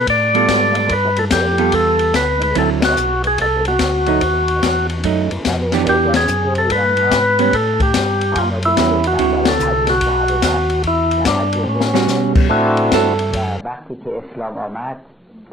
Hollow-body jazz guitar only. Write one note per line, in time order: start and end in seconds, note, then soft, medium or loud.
0.34 0.87 G3 medium
0.34 0.88 B3 medium
0.34 0.88 F4 medium
0.34 0.88 A4 medium
1.58 2.11 G3 medium
1.58 2.12 B3 medium
1.58 2.12 F4 medium
1.58 2.12 A4 medium
2.55 2.80 D3 medium
2.55 2.80 F#3 medium
2.55 2.80 C4 medium
2.55 2.80 E4 medium
4.07 4.20 F#3 medium
4.07 4.20 A3 medium
4.07 4.20 D#4 medium
5.04 5.29 F#3 medium
5.04 5.29 A3 medium
5.04 5.29 D#4 medium
5.73 5.86 E3 medium
5.73 5.86 B3 medium
5.73 5.86 D4 medium
5.73 5.86 G4 medium
5.87 6.12 E3 medium
5.87 6.12 B3 medium
5.87 6.12 D4 medium
5.87 6.12 G4 medium
7.39 7.52 G3 medium
7.39 7.52 B3 medium
7.39 7.52 C#4 medium
8.77 9.02 G3 medium
8.77 9.02 B3 medium
8.77 9.02 C#4 medium
9.18 10.01 D3 medium
9.18 10.02 C4 soft
9.18 10.02 E4 medium
9.18 10.02 F#4 medium
11.94 12.47 G3 medium
11.94 12.47 C#4 medium
11.94 12.48 F#4 medium
12.94 13.58 A4 medium